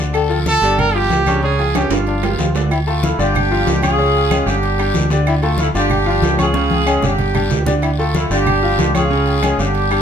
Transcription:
Already playing: D2 D3
0.00 D4 D5
0.14 A4, high conga, low agogo, long guiro, claves
0.29 F3 F4 A4, high conga, low agogo
0.46 A4, high conga, low timbale, short guiro
0.61 G1 D3 D4 G4 D5, high conga, low agogo, short guiro
0.79 A#4, high conga, low conga, low agogo, long guiro, claves
0.94 F3 F4 G4, high conga
1.09 C#2, high conga, low timbale, low agogo, short guiro
1.26 C#3 C#4 D4 C#5, high conga, low agogo, short guiro, claves
1.43 C#3 C#4 G#4 C#5, long guiro
1.59 F3 F4 G#4, high conga, low agogo
1.75 C#4 G4, high conga, high timbale, low agogo, short guiro, claves
1.89 G1 F3 F4 G4, high conga, high timbale, short guiro
2.07 D4, high conga, low agogo, long guiro
2.23 F3 F4 G4, high conga, low timbale, low agogo, claves
2.38 D2 F4, high conga, low timbale, short guiro
2.55 D3 D4 D5, high conga, low timbale, low agogo, short guiro
2.71 E4, high conga, low agogo, long guiro, claves
2.87 A3 F4 A4 A5, high conga, low agogo
3.03 F3 A3 E4 F4 F5, high conga, low timbale, short guiro
3.18 G1 D3 D4 F4 G4 D5, high conga, low agogo, short guiro
3.35 high conga, low conga, low agogo, long guiro, claves
3.51 F3 F4 F5, high conga
3.67 C#2, high conga, low timbale, low agogo, short guiro
3.83 C#4 F4 G#4 C#5 C#6, high conga, low agogo, short guiro, claves
3.98 C#3 C#4 C#5, high conga, long guiro
4.15 high conga, low agogo
4.31 G#3 C#4 G#4 G#5, high conga, low timbale, low agogo, short guiro, claves
4.46 G1 D3 D4 G4 F5 D6, high conga, short guiro
4.63 high conga, low agogo, long guiro
4.78 G3 D4 G4 G5, high conga, low agogo, claves
4.94 D2, high conga, low timbale, short guiro
5.10 D3 D4 G4 D5, high conga, low agogo, short guiro
5.26 E4, high conga, low agogo, long guiro, claves
5.42 A3 F4 A4 A5, high conga, low agogo
5.58 F3 A3 E4 F4 F5, high conga, low timbale, short guiro
5.74 G1 D3 D4 F4 G4 D5, high conga, low agogo, short guiro
5.90 high conga, low conga, low agogo, long guiro, claves
6.06 F3 F4 F5, high conga
6.22 C#2, high conga, low timbale, low agogo, short guiro
6.38 C#4 F4 G#4 C#5 C#6, high conga, low agogo, short guiro, claves
6.54 C#3 C#4 C#5, high conga, long guiro
6.71 high conga, low agogo
6.86 G#3 C#4 G#4 G#5, low timbale, low agogo, short guiro, claves
7.02 G1 D3 D4 G4 F5 D6, low conga, short guiro
7.18 low conga, low agogo, long guiro
7.34 G3 D4 G4 G5, low conga, low agogo, claves
7.49 D2, low conga, low timbale, short guiro
7.66 D3 D4 G4 D5, low conga, low agogo, short guiro
7.82 E4, high conga, low agogo, long guiro, claves
7.99 A3 F4 A4 A5, high conga, low agogo
8.15 F3 A3 E4 F4 F5, high conga, low timbale, short guiro
8.30 G1 D3 D4 F4 G4 D5, high conga, low agogo, short guiro
8.46 high conga, low conga, low agogo, long guiro, claves
8.63 F3 F4 F5, high conga
8.78 C#2, high conga, low timbale, low agogo, short guiro
8.94 C#4 F4 G#4 C#5 C#6, high conga, low agogo, short guiro, claves
9.10 C#3 C#4 C#5, high conga, long guiro
9.27 high conga, low agogo
9.42 G#3 C#4 G#4 G#5, high conga, low timbale, low agogo, short guiro, claves
9.58 G1 D3 D4 G4 F5 D6, high conga, short guiro
9.74 high conga, low agogo, long guiro
9.91 G3 D4 G4 G5, high conga, low agogo, claves

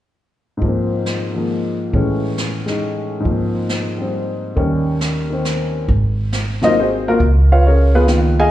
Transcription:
0.57 G#2 F3
0.62 A#3, brush sweep, kick
0.68 C4
1.06 snare, hi-hat pedal
1.35 F3 G#3 A#3
1.93 A2 E3 G#3 C#4, brush sweep, kick
2.38 snare, hi-hat pedal
2.66 G#3 D#4, snare
3.20 G#2 F3
3.25 A#3, brush sweep, kick
3.31 C4
3.69 snare, hi-hat pedal
3.98 G3 C4
4.56 D#2 D#3 G3 C#4, brush sweep, kick
5.01 snare, hi-hat pedal
5.30 D#3 C4
5.45 snare, hi-hat pedal
5.88 G#1, brush sweep, kick
6.33 snare, hi-hat pedal
6.62 C3 F#3 A#3 D#4 F4 A#4 C5 D#5, snare
6.80 C4 F#4 G#4 C5
7.08 A#3 F4 F#4 A#4
7.20 C#2, brush sweep, kick
7.52 F4 B4 C#5 F5
7.67 C#4 G#4 A#4 C#5
7.95 B3 F4 G#4 B4
8.07 D#3 A#3 B3 F4, snare, hi-hat pedal
8.39 G#4 D#5 F5 G#5

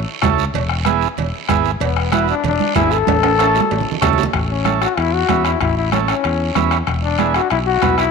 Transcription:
0.22 C#2 C#4 E4 A4, bombo low, bombo rim, cowbell, high conga, low conga, low timbale, short guiro
0.38 short guiro
0.54 E1, bombo low, cowbell, low conga, long guiro
0.69 bombo rim
0.85 B3 E4 G#4, bombo rim, cowbell, high conga, short guiro
1.01 short guiro
1.17 E1, cowbell, low conga, long guiro
1.49 G#1 B3 E4 G#4, bombo low, bombo rim, cowbell, high conga, short guiro
1.65 short guiro
1.80 E1 B3, bombo low, cowbell, long guiro
1.97 bombo rim
2.12 B3 E4 F#4, bombo rim, cowbell, high conga, short guiro
2.28 D4, short guiro
2.44 E1 D4, cowbell, low conga, long guiro
2.60 high conga
2.75 G#1 B3 E4 G#4, bombo low, bombo rim, cowbell, high conga, low timbale, short guiro
2.91 A4, short guiro
3.07 A1, bombo low, cowbell, high conga, high timbale, long guiro
3.23 bombo rim, high timbale
3.38 C#4 E4 A4, bombo rim, cowbell, high timbale, short guiro
3.55 low timbale, short guiro
3.60 high conga
3.71 A1, cowbell, low timbale, long guiro
3.81 low conga
3.92 low conga
4.01 C#2 C#4 E4 A4, bombo low, bombo rim, cowbell, low conga, low timbale, short guiro
4.13 low conga
4.18 low timbale, short guiro
4.23 low conga
4.33 A1, bombo low, bombo rim, high conga, high timbale, long guiro
4.50 C#4
4.65 C#4 E4 A4, bombo rim, high conga, high timbale, short guiro
4.81 F#4, bombo rim, high timbale, short guiro
4.97 E2 E4, bombo rim, high conga, high timbale, long guiro
5.13 F#4
5.29 E2 C#4 E4 B4, bombo low, bombo rim, high conga, high timbale, short guiro
5.45 E4, bombo rim, high timbale, short guiro
5.61 A1 E4, bombo low, bombo rim, high conga, high timbale, long guiro
5.77 E4
5.92 C#4 E4 A4, bombo rim, high conga, high timbale, short guiro
6.08 C#4, bombo rim, high timbale, short guiro
6.24 E2, bombo rim, high conga, high timbale, long guiro
6.55 E2 C#4 E4 B4, bombo low, bombo rim, high conga, high timbale, low timbale, short guiro
6.71 bombo rim, high timbale, short guiro
6.87 E1, bombo low, bombo rim, high conga, high timbale, long guiro
7.03 D4
7.19 B3 E4 G#4, bombo rim, high conga, high timbale, short guiro
7.34 F#4, bombo rim, high timbale, short guiro
7.50 B1 E4, bombo rim, high conga, high timbale, long guiro
7.66 F#4
7.82 B1 B3 E4 B4, bombo low, bombo rim, high conga, high timbale, low timbale, short guiro
7.98 E4, bombo rim, high timbale, short guiro

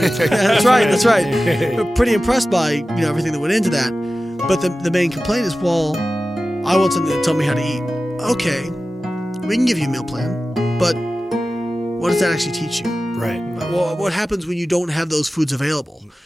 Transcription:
Already playing: B2 G#3 B3 F#4 G#4
0.21 B3
0.55 G#3 G#4
1.32 A#2 G#4
1.73 F4
2.07 A#3 A#4
2.88 A#2 F4
3.28 F4
3.65 A#3
4.39 C#3 C#5
5.17 C#4 D#5
5.94 G#2 D#5
6.37 F4
6.73 C#4 C#5
7.10 B4
7.49 B2 D#4
7.88 D#4
8.27 F#3
9.03 F#3
9.43 D#4
9.80 C#3
10.18 B2
10.56 A#2 G#4
10.95 F4
11.31 A#3 A#4
12.08 F3 G#4
12.84 A#3 A#4
13.23 F4
13.61 D#3 D#5
13.99 A#4

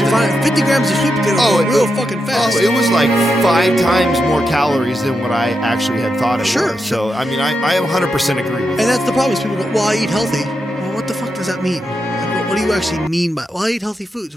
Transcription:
Already playing: C#3 G#3 F4
0.11 F#3 D#4
0.49 G#3
2.33 A#2 A#3 C#4 A#4
3.09 G#4
3.47 F#4
3.85 D#2 C4 F4
4.26 A#3
4.67 G#2 C4 D#4
5.55 C4
6.39 A#3
6.81 G#3
7.20 C#3 A#3 C#4 A#4
7.60 G#3
8.00 F3 G#4
8.39 F#4
8.78 G#3 F4
9.55 F#3 C4 D#4
9.94 A#3
10.32 G#3
10.69 F#3
11.83 A#2 F3 C#4 G#4
12.58 D#2 F#3 A#3 F#4
12.79 D#4
12.98 F4

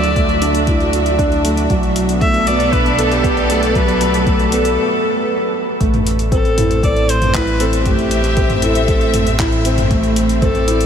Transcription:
Already playing: D2 D3 F#3 A3 D4 E4 F#4 D5 E5
0.04 closed hi-hat, mid tom
0.16 A3, kick, closed hi-hat
0.29 closed hi-hat, mid tom
0.42 D4, closed hi-hat
0.55 closed hi-hat
0.67 E4, kick, closed hi-hat
0.80 closed hi-hat
0.93 closed hi-hat
1.06 closed hi-hat
1.19 D4, kick, closed hi-hat
1.32 closed hi-hat
1.44 A3, closed hi-hat
1.57 closed hi-hat
1.70 B1 B2 F#3, kick, closed hi-hat
1.83 closed hi-hat
1.96 closed hi-hat
2.01 B3
2.09 closed hi-hat
2.21 A3 E5, kick, closed hi-hat
2.34 A4, closed hi-hat, mid tom
2.47 B3 D5, closed hi-hat
2.60 closed hi-hat
2.73 D4 B4, kick, closed hi-hat
2.77 D5
2.86 closed hi-hat
2.99 A4, closed hi-hat, mid tom
3.11 G4, closed hi-hat
3.24 B3, kick, closed hi-hat
3.37 closed hi-hat
3.49 A3 A4, closed hi-hat
3.63 closed hi-hat
3.75 F#3 B4, kick, closed hi-hat
3.88 closed hi-hat
4.01 closed hi-hat
4.14 closed hi-hat, mid tom
4.26 A3 A4, kick, closed hi-hat
4.39 closed hi-hat, mid tom
4.52 B3, closed hi-hat
4.65 closed hi-hat
5.80 A1 A2 A3, kick, closed hi-hat
5.94 closed hi-hat, mid tom
6.07 A3, closed hi-hat
6.19 closed hi-hat
6.32 C4 A4, kick, closed hi-hat
6.45 closed hi-hat
6.57 E4, closed hi-hat, mid tom
6.71 closed hi-hat
6.83 A4 D5, kick, closed hi-hat
6.96 closed hi-hat
7.09 C5, closed hi-hat
7.22 closed hi-hat, mid tom
7.34 E4 B4, kick, clap, closed hi-hat
7.47 closed hi-hat
7.54 E5
7.60 C4 A4, closed hi-hat
7.73 closed hi-hat
7.86 A3 G4, kick, closed hi-hat, mid tom
7.99 closed hi-hat
8.11 closed hi-hat
8.24 closed hi-hat
8.37 C4, kick, closed hi-hat
8.50 closed hi-hat, mid tom
8.62 E4 A4, closed hi-hat
8.75 closed hi-hat
8.88 A4, kick, closed hi-hat
9.01 closed hi-hat
9.14 closed hi-hat, mid tom
9.27 closed hi-hat
9.39 E4, kick, clap, closed hi-hat
9.52 closed hi-hat
9.65 C4, closed hi-hat
9.78 closed hi-hat, mid tom
9.91 A3, kick, closed hi-hat
10.03 closed hi-hat
10.16 closed hi-hat
10.29 closed hi-hat
10.42 C4 A4, kick, closed hi-hat, mid tom
10.48 D5
10.55 closed hi-hat
10.67 E4, closed hi-hat
10.81 closed hi-hat

